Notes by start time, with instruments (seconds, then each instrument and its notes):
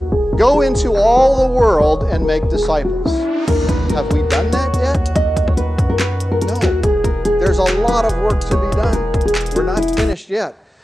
Already playing: 808-style bass D#2
0.12 808-style bass E1, brass ensemble E3 G#3 B3 G#4, nylon-string guitar G#4, kick, closed hi-hat
0.33 808-style bass E1, nylon-string guitar A#4, kick, closed hi-hat
0.54 nylon-string guitar G#4, closed hi-hat
0.75 808-style bass E1, kick, closed hi-hat
0.96 clap, closed hi-hat
1.17 nylon-string guitar B4, closed hi-hat
1.38 808-style bass E1, closed hi-hat
1.59 808-style bass E1, kick, closed hi-hat
1.70 closed hi-hat
1.80 808-style bass E1, nylon-string guitar C#5, kick, closed hi-hat, riser
2.01 808-style bass E1, kick, closed hi-hat
2.12 nylon-string guitar B4, kick
2.22 nylon-string guitar A#4, closed hi-hat
2.43 808-style bass E1, kick, closed hi-hat
2.50 closed hi-hat
2.54 nylon-string guitar G#4, closed hi-hat
2.64 clap, closed hi-hat
2.69 closed hi-hat
2.75 closed hi-hat
2.80 closed hi-hat
2.85 nylon-string guitar F#4, closed hi-hat
3.05 nylon-string guitar E4, kick, snare
3.48 808-style bass D#2, brass ensemble A#2 D#3 F#3 F#4, nylon-string guitar A#4, kick, closed hi-hat, crash, impact
3.69 808-style bass D#2, nylon-string guitar B4, kick, closed hi-hat
3.90 nylon-string guitar A#4, closed hi-hat
4.11 808-style bass D#2, kick, closed hi-hat
4.32 clap, closed hi-hat
4.53 nylon-string guitar C#5, closed hi-hat
4.74 808-style bass D#2, closed hi-hat
4.95 808-style bass D#2, kick, closed hi-hat
5.06 closed hi-hat
5.16 808-style bass D#2, nylon-string guitar D#5, kick, closed hi-hat
5.37 808-style bass D#2, kick, closed hi-hat
5.48 nylon-string guitar C#5, kick
5.57 nylon-string guitar B4, closed hi-hat
5.78 808-style bass F#2, kick, closed hi-hat
5.90 nylon-string guitar A#4
5.99 nylon-string guitar B4, clap, closed hi-hat
6.20 closed hi-hat
6.31 nylon-string guitar A#4
6.41 nylon-string guitar A#4, closed hi-hat
6.48 closed hi-hat
6.55 closed hi-hat
6.62 808-style bass D#2, nylon-string guitar F#4, kick, clap, closed hi-hat
6.83 808-style bass E1, brass ensemble E3 G#3 B3 G#4, nylon-string guitar G#4, kick, closed hi-hat
7.04 808-style bass E1, nylon-string guitar A#4, kick, closed hi-hat
7.25 nylon-string guitar G#4, closed hi-hat
7.46 808-style bass E1, kick, closed hi-hat
7.67 clap, closed hi-hat
7.88 nylon-string guitar B4, closed hi-hat
8.09 808-style bass E1, closed hi-hat
8.30 808-style bass E1, kick, closed hi-hat
8.41 closed hi-hat
8.51 808-style bass E1, nylon-string guitar C#5, kick, closed hi-hat
8.72 808-style bass E1, kick, closed hi-hat
8.83 nylon-string guitar B4, kick
8.93 nylon-string guitar A#4, closed hi-hat
9.14 808-style bass E1, kick, closed hi-hat
9.21 closed hi-hat
9.25 nylon-string guitar G#4, closed hi-hat
9.35 clap, closed hi-hat
9.41 closed hi-hat
9.46 closed hi-hat
9.51 closed hi-hat
9.56 nylon-string guitar F#4, closed hi-hat
9.77 nylon-string guitar E4, closed hi-hat
9.83 closed hi-hat
9.88 closed hi-hat
9.93 closed hi-hat
9.98 808-style bass E1, kick, clap, open hi-hat